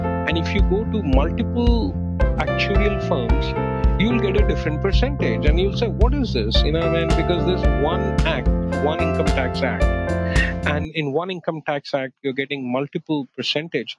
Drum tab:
HH |----------------|----------------|----------------|----------------|
CP |----------------|----------------|----------------|----x-------x---|
SD |----------------|----------------|----------------|----o-------o---|
BD |----o---o---o---|o---o---o---o---|o---o---o---o---|o---o---o---o-o-|

HH |x-xxx-x-x-x-x-x-|
CP |----x-------x---|
SD |----o-------o---|
BD |----o---o---o---|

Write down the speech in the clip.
and if you go to multiple actuarial firms, you'll get a different percentage. And you'll say what is this? You know i mean? Because there's one act one income tax act. And in one income tax act you're getting multiple percentage.